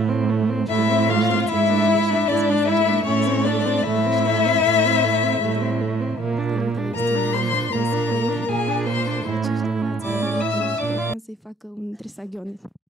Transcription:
Already playing: A2
0.08 C4
0.29 A3
0.49 C4
0.68 A2 A3 E4 E5
0.90 C4
1.09 A3 F4 F5
1.29 C4
1.49 G#2 E4 E5
1.70 D4
1.88 E4
2.09 D4
2.28 G#2 D4 E4 D5
2.50 D4
2.66 E4 E5
2.88 D4
3.04 A2 A3 C#4 C#5
3.26 C4
3.45 A3 D4 D5
3.66 C4
3.83 A2 A3 E4 E5
4.06 C4
4.25 A3
4.45 C4
4.63 A2 A3
4.85 C4
5.04 A3
5.23 C4
5.41 A2 A3
5.61 C4
5.81 A3
6.00 C4
6.18 A#2 A#3
6.38 D4
6.58 A#3
6.77 D4
6.95 A#2 A#3 A#4 A#5
7.15 D4
7.34 A#3 C5 C6
7.54 D4
7.73 A#2 A#3 A#4 A#5
7.92 D4
8.11 A#3
8.28 D4
8.42 A#5
8.48 A#2 A#3 G#4 G#5
8.68 D4
8.86 A#3 C5 C6
9.07 D4
9.25 A2 E4
9.44 C#4
9.63 E4
9.82 C#4
10.02 A2 E4 D5 D6
10.22 C#4
10.41 E4 E5 E6
10.60 C#4
10.78 A#2 D4 D5 D6
10.97 F4

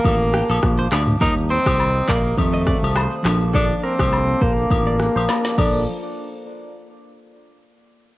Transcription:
Already playing: D3 F3 A#3 F4 A4 F5 A5 D6
0.04 A1 A4, kick, high agogo, shaker
0.20 shaker
0.34 G4, cross-stick, shaker
0.50 A#1 A4, high agogo, shaker
0.63 A#1, kick, cross-stick, shaker
0.79 C5, shaker
0.92 D2 D5, cross-stick, clap, high agogo, shaker
1.07 mid tom, shaker
1.18 D#2 D#3 G3 A#3 D#4 G4 A#4 D#5 A#5 D#6, kick, high agogo, shaker
1.24 F4
1.30 G4
1.37 shaker
1.50 C4 C5, shaker
1.66 C2, kick, cross-stick, high agogo, shaker
1.79 low woodblock, shaker
1.95 shaker
2.08 A#1 A#3 D5, kick, clap
2.25 shaker
2.37 F2 D#3 A3 C4 F4 C5 F5 A5, kick, high agogo, shaker
2.53 D#5, shaker
2.67 D5, kick, cross-stick
2.83 C2, high agogo, shaker
2.96 C5, cross-stick, low woodblock, shaker
3.12 shaker
3.23 A#1 F3 A#3 D4 D6, cross-stick, clap, high agogo, shaker
3.28 A4
3.41 shaker
3.54 D4 A4, kick, high agogo, shaker
3.70 shaker
3.78 D4
3.83 C4 A#4, shaker
3.99 C2, kick, cross-stick, high agogo, shaker
4.12 low woodblock, shaker
4.28 shaker
4.42 A#1 A#3 C5, kick
4.58 shaker
4.70 A1, kick, high agogo, shaker
4.86 D5, shaker
5.00 cross-stick, open hi-hat
5.16 A#1 C5, high agogo, shaker
5.29 A#4, snare, low woodblock, shaker
5.45 snare, shaker
5.58 A#1 F3 A#3 D4 F4 A4 A#4 C5 D5, kick, crash, high agogo

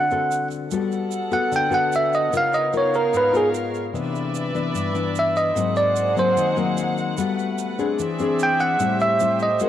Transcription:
Already playing: D3 F#5
0.11 C4 F#4 A4, shaker
0.31 shaker
0.51 shaker
0.71 G3 B3 F#4 A4 F#5, shaker
0.92 shaker
1.11 shaker
1.31 B3 F#4 A4 F#5, shaker
1.51 D3, shaker
1.56 G5
1.70 B3 F#4 A4 F#5, shaker
1.92 E5, shaker
2.13 D#5, shaker
2.33 C#3 B3 D#4 F4 A#4 C#5 F5, shaker
2.37 F5
2.53 D#5, shaker
2.73 B3 F4 A#4, shaker
2.77 C#5
2.94 A#4, shaker
3.13 G#2, shaker
3.17 B4
3.33 B3 F4 G#4 A#4, shaker
3.54 shaker
3.74 shaker
3.93 C3 E3 B3 D4 B4 D5 E5, shaker
4.15 shaker
4.35 shaker
4.54 E3 B3 D4, shaker
4.74 G2, shaker
4.94 E3 B3 D4, shaker
5.16 E5, shaker
5.36 D#5, shaker
5.55 G#2 F#3 A#3 C4 G#4 C5 F#5, shaker
5.76 D5, shaker
5.96 shaker
6.16 F#3 A#3 C4 C5, shaker
6.37 D#3, shaker
6.56 F#3 A#3 C4, shaker
6.77 shaker
6.98 shaker
7.17 G3 A3 B3 F#4 A4 B4, shaker
7.39 shaker
7.58 shaker
7.78 C4 D4 G#4, shaker
7.99 E3 C4 G#4 D5 E5, shaker
8.19 C4 D4 G#4, shaker
8.39 G5, shaker
8.60 F#5, shaker
8.79 A2 G3 A3 C4 E4 G4 C5, shaker
9.00 E5, shaker
9.20 G3 C4 E4, shaker
9.39 D#5, shaker
9.60 G#3 A#3 C4 F#4 G#4 A#4 F#5, shaker

